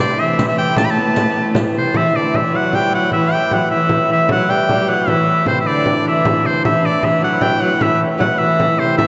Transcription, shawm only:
0.00 D5
0.19 E5
0.48 E5
0.58 G5
0.77 A5
0.85 B5
0.90 A5
1.78 C5
1.96 E5
2.16 D5
2.35 E5
2.56 F#5
2.75 G5
2.94 F#5
3.13 E5
3.33 G5
3.53 F#5
3.71 E5
4.12 E5
4.31 F#5
4.50 G5
4.89 F#5
5.08 E5
5.47 C5
5.61 E5
5.67 D5
6.08 E5
6.46 C5
6.65 E5
6.85 D5
7.04 E5
7.24 F#5
7.42 G5
7.62 F#5
7.82 E5
8.19 F#5
8.38 E5
8.79 C5
8.97 E5

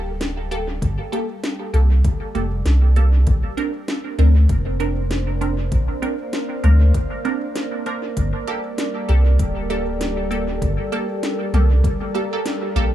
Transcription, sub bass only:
Already playing: D1
0.82 G1
1.74 C2
2.35 F1
2.65 C2
3.27 A#1
4.18 D2
4.49 F1
5.72 A#1
6.64 D2
8.17 G1
9.09 C2
9.39 D1
10.62 G1
11.53 C2
12.76 A#1

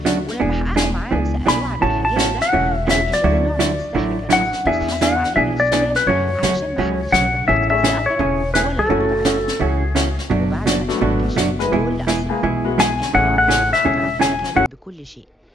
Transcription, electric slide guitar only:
1.48 B5
1.82 A5
2.05 A5
2.42 F#5
2.91 E5
3.14 D5
4.33 F#5
4.67 E5
5.02 F#5
5.36 E5
5.60 D5
5.96 B4
6.07 C#5
7.12 F#5
7.48 E5
7.70 E5
8.06 C#5
8.54 B4
8.79 A4
9.68 G#4
12.80 G#5
13.15 F#5
13.38 F#5
13.73 E5
14.21 G#5
14.56 F#5

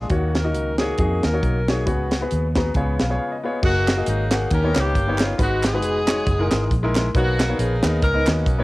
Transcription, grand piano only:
0.10 D#3 A#3 D#4 F#4 C#5
0.43 A#3 D#4 F#4 D#5
0.78 A#3 D#4 F#4 C#5
0.98 A#3 D#4 F#4 G#4
1.32 A#3 D#4 F#4 C#5
1.68 A#3 D#4 F#4 C#5
1.86 C#3 B3 F#4 G#4 C#5
2.21 B3 F#4 G#4 B4
2.56 B3 F#4 G#4 B4 A#5
2.75 C#3 B3 F4 G#4 C#5 G#5
3.01 F5
3.09 B3 F4 G#4 C#5
3.19 F5
3.32 D#5
3.43 B3 F4 G#4 C#5
3.62 A#3 F#4 G#4 D#5
3.97 A#3 F#4 G#4 D#5
4.31 A#3 F#4 G#4 F#5
4.51 D#3
4.63 B3 D#4 G4 C#5
5.07 B3 D#4 G4 C#5
5.37 G#2 G#3 D#4 F#4 B4
5.73 G#3 D#4 F#4 B4
6.07 G#3 D#4 F#4 C#5
6.39 E3 G#3 D#4 A#4
6.83 G#3 D#4 E4 A#4
7.14 B2 B3 D#4 A#4 C#5
7.48 B3 D#4 A#4 C#5
7.82 B3 D#4 A#4 D#5
8.14 B3 D#4 A#4 D#5
8.58 B3 D#4 A#4 C#5

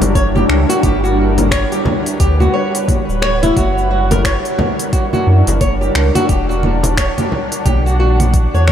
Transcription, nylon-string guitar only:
0.15 C#5
0.35 G4
0.69 F#4
0.83 G4
1.04 F#4
1.51 C#5
1.72 G4
2.20 G4
2.40 F#4
2.53 C#5
3.22 C#5
3.43 E4
3.56 F#4
3.91 F#4
4.11 A#4
4.25 C#5
4.93 F#4
5.13 F#4
5.61 C#5
5.81 G4
6.15 F#4
6.29 G4
6.49 F#4
6.97 C#5
7.18 G4
7.66 G4
7.86 F#4
8.00 F#4
8.54 C#5
8.68 C#5

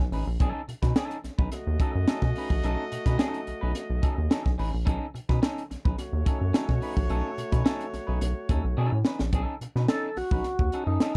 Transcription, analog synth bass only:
0.11 A1
0.27 A#1
0.40 B1
0.68 B2
0.82 B2
1.24 B1
1.39 B1
1.67 D#2
1.95 F#2
2.22 B2
2.50 A#1
2.64 B1
2.92 B2
3.06 B2
3.47 B1
3.63 B1
3.90 B1
4.18 D#2
4.45 B1
4.59 A1
4.74 A#1
4.87 B1
5.14 B2
5.29 B2
5.71 B1
5.85 B1
6.13 D#2
6.41 F#2
6.69 B2
6.97 A#1
7.10 B1
7.38 B2
7.52 B2
7.93 B1
8.08 B1
8.21 B1
8.49 D#2
8.64 B1
8.78 B2
8.92 A2
9.20 A#1
9.33 B1
9.61 B2
9.76 B2
10.17 B1
10.31 B1
10.59 D#2
10.87 F#2

